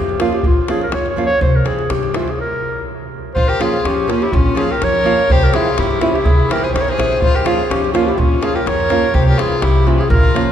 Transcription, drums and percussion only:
0.09 davul high soft
0.20 davul high medium
0.33 davul high soft
0.43 davul low loud
0.68 davul high medium
0.81 davul high soft
0.92 davul high medium
1.06 davul high soft
1.30 davul high soft
1.42 davul low medium
1.66 davul high medium
1.79 davul high soft
1.90 davul high medium
2.03 davul high soft
2.14 davul high medium
2.28 davul high soft
3.36 davul low medium
3.61 davul high medium
3.73 davul high soft
3.85 davul high medium
4.10 davul high medium
4.22 davul high soft
4.32 davul low medium
4.57 davul high medium
4.71 davul high soft
4.82 davul high medium
4.95 davul high soft
5.19 davul high soft
5.30 davul low loud
5.54 davul high medium
5.67 davul high soft
5.78 davul high medium
5.91 davul high soft
6.01 davul high medium
6.15 davul high soft
6.26 davul low loud
6.40 davul high soft
6.51 davul high medium
6.64 davul high soft
6.76 davul high medium
6.88 davul high soft
7.00 davul high medium
7.13 davul high soft
7.22 davul low loud
7.46 davul high medium
7.59 davul high soft
7.71 davul high medium
7.84 davul high soft
7.95 davul high medium
8.09 davul high soft
8.20 davul low medium
8.43 davul high medium
8.56 davul high soft
8.67 davul high medium
8.80 davul high soft
8.90 davul high medium
9.03 davul high soft
9.15 davul low medium
9.39 davul high medium
9.52 davul high soft
9.62 davul high medium
9.76 davul high soft
10.01 davul high soft
10.12 davul low loud
10.25 davul high soft
10.36 davul high medium

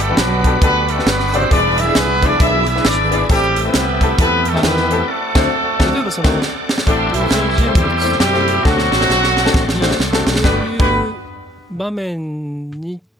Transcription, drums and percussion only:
0.17 snare loud
0.17 closed hi-hat medium
0.44 kick medium
0.44 closed hi-hat medium
0.62 kick loud
0.62 closed hi-hat loud
0.88 closed hi-hat medium
0.99 snare soft
1.07 snare loud
1.07 closed hi-hat medium
1.20 snare soft
1.34 closed hi-hat medium
1.51 kick medium
1.51 closed hi-hat loud
1.78 closed hi-hat medium
1.95 snare loud
1.95 closed hi-hat medium
2.23 kick medium
2.23 closed hi-hat medium
2.40 kick loud
2.40 closed hi-hat loud
2.66 closed hi-hat medium
2.77 snare soft
2.85 snare loud
2.85 closed hi-hat medium
3.12 closed hi-hat medium
3.29 kick loud
3.29 closed hi-hat medium
3.56 closed hi-hat medium
3.74 snare loud
3.74 closed hi-hat medium
4.01 kick medium
4.01 closed hi-hat medium
4.19 kick loud
4.19 closed hi-hat loud
4.45 closed hi-hat medium
4.56 snare soft
4.63 snare loud
4.63 closed hi-hat medium
4.77 snare soft
4.91 closed hi-hat medium
5.35 kick loud
5.35 snare loud
5.35 crash medium
5.80 kick loud
5.80 snare loud
6.24 kick loud
6.24 snare loud
6.24 crash medium
6.42 snare medium
6.69 snare loud
6.78 snare loud
6.87 kick loud
6.87 closed hi-hat medium
7.14 closed hi-hat medium
7.31 snare loud
7.31 closed hi-hat medium
7.58 kick medium
7.58 closed hi-hat medium
7.75 kick loud
7.75 closed hi-hat loud
8.02 closed hi-hat medium
8.12 snare soft
8.20 snare loud
8.20 closed hi-hat medium
8.34 snare soft
8.48 closed hi-hat medium
8.65 kick loud
8.65 snare medium
8.78 snare medium
8.92 snare medium
9.01 snare medium
9.10 snare medium
9.24 snare medium
9.37 snare medium
9.46 snare medium
9.54 kick loud
9.54 snare loud
9.69 snare medium
9.82 snare loud
9.91 snare medium
10.00 snare medium
10.13 snare loud
10.27 snare loud
10.36 snare medium
10.44 kick medium
10.44 snare medium
10.79 kick loud
10.79 crash medium

